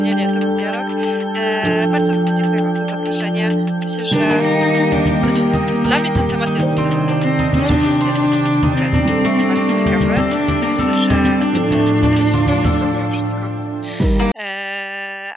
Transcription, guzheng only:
4.30 7.52 A#3 medium
4.61 6.46 D#4 medium
4.92 6.15 G4 medium
5.23 5.84 A#4 medium
5.54 7.15 D#5 medium
5.85 7.97 A#4 medium
6.16 7.70 G4 medium
6.47 7.15 D#4 medium
6.78 9.78 C4 medium
7.09 7.45 D4 medium
7.39 8.63 D#4 medium
7.70 7.84 G4 medium
7.84 8.32 G4 medium
8.01 9.99 C5 medium
8.32 9.86 G4 medium
8.63 9.00 D#4 medium
8.94 9.55 D4 medium
9.25 11.72 A3 medium
9.55 11.41 D4 medium
9.86 11.10 G4 medium
10.18 10.79 A4 medium
10.48 12.33 D5 medium
10.79 12.65 A4 medium
11.10 13.45 G4 medium
11.41 12.03 D4 medium
11.72 14.26 A3 medium
12.03 14.32 D4 medium
12.34 14.32 F4 medium
12.65 14.26 A4 medium
14.20 14.32 A#3 loud

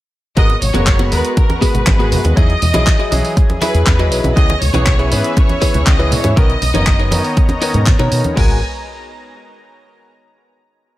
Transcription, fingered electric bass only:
0.37 0.54 G#1 medium
0.62 0.71 G#1 loud
0.75 1.14 F#1 medium
1.12 1.20 D#2 medium
1.75 1.83 G#1 medium
1.87 2.14 G#1 medium
2.12 2.20 F#2 medium
2.25 2.33 D#2 medium
2.37 2.54 E2 loud
2.62 2.71 E2 loud
2.74 2.83 B1 medium
3.12 3.20 B1 medium
3.74 3.83 E2 medium
3.87 4.12 E2 medium
4.12 4.20 B1 medium
4.24 4.33 B1 medium
4.37 4.54 C#2 loud
4.62 4.70 C#2 loud
4.74 5.13 B1 medium
5.12 5.20 G#2 medium
5.74 5.83 C#2 medium
5.87 6.13 C#2 medium
6.12 6.20 B2 medium
6.24 6.33 G#2 medium
6.37 6.54 B1 loud
6.62 6.70 B1 loud
6.74 7.13 F#1 medium
7.12 7.20 F#2 medium
7.74 7.91 G#2 loud
8.00 8.08 B2 loud
8.12 8.20 B2 medium
8.37 8.60 G#1 loud

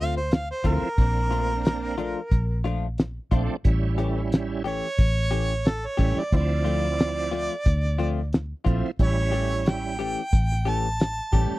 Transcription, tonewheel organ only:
0.64 0.89 F3 medium
0.64 0.89 C4 medium
0.64 0.90 E4 medium
0.98 1.96 A#3 medium
0.98 1.96 C4 medium
0.98 1.96 D4 medium
3.31 3.56 A3 medium
3.31 3.57 C4 medium
3.31 3.57 D4 medium
3.64 4.63 G3 medium
3.64 4.63 C#4 medium
3.64 4.63 E4 medium
5.99 6.24 G3 medium
5.99 6.24 C#4 medium
5.99 6.24 E4 medium
6.33 7.30 F3 medium
6.33 7.31 C4 medium
6.33 7.31 E4 medium
8.66 8.91 F3 medium
8.66 8.91 C4 medium
8.66 8.91 E4 medium
8.99 9.97 G3 medium
8.99 9.97 C#4 medium
8.99 9.97 E4 medium
11.32 11.57 G3 medium
11.32 11.58 C#4 medium
11.32 11.58 G4 medium

